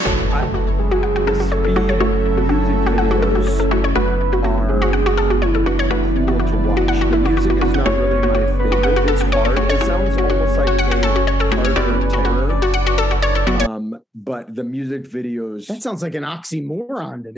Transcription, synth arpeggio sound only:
X:1
M:4/4
L:1/16
Q:1/4=123
K:F#m
V:1 name="Synth arpeggio sound"
F z2 F F z2 F f F A F c A F c | F z2 F F z2 F f F A F c A F c | F z2 F F z2 F f F A F c A F c | F z2 F F z2 F f F E F F F F f |
F z2 F F z2 F f F A F c A F c | F z2 F F z2 F f F A F c A F c | F z2 F F z2 F f F A F c A F c |]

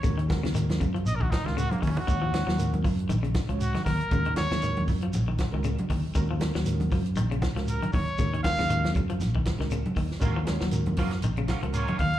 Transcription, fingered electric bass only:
X:1
M:4/4
L:1/16
Q:"Swing 16ths" 1/4=118
K:Ebm
V:1 name="Fingered electric bass" clef=bass
E,,3 E,,3 G,,2 B,,,2 z D,,2 z E,, z | E,,3 E,,3 G,,2 B,,,2 z D,,2 z E,, z | E,,3 E,,3 G,,2 B,,,2 z D,,2 z E,, z | E,,3 E,,3 G,,2 B,,,2 z D,,2 z E,, z |
E,,3 E,,3 G,,2 B,,,2 z D,,2 z E,, z | E,,3 E,,3 G,,2 B,,,2 z D,,2 z E,, z |]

